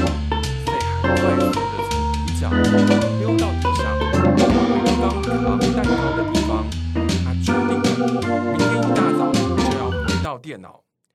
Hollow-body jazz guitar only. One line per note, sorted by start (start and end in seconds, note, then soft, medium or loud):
0.32 0.65 A4 medium
0.68 1.02 A#4 medium
1.04 1.51 C5 loud
1.57 1.78 A#4 medium
1.79 2.13 A#4 medium
2.91 3.05 D5 medium
3.05 3.26 C5 medium
3.28 3.42 E4 medium
3.42 3.63 G4 medium
3.65 3.77 B4 medium
3.79 4.00 C5 loud
4.01 4.09 A4 loud
4.51 4.72 F#3 medium
4.51 4.72 A#3 medium
4.51 4.72 E4 medium
4.51 4.72 A4 medium
4.75 5.54 G3 medium
4.75 5.54 F4 medium
4.75 5.54 A#4 medium
6.95 7.08 E3 medium
6.95 7.09 A#3 medium
6.95 7.09 D#4 medium
7.48 7.69 G3 medium
7.48 7.69 B3 medium
7.48 7.69 F4 medium
7.48 7.69 A#4 medium
8.60 8.97 G3 medium
8.60 8.97 F4 medium
8.60 8.97 A#4 medium
8.97 9.18 D3 medium
8.97 9.19 A3 medium
8.97 9.19 C4 medium
8.97 9.19 F4 medium
9.57 9.70 G3 medium
9.57 9.70 B3 medium
9.57 9.70 F4 medium
9.57 9.70 A#4 medium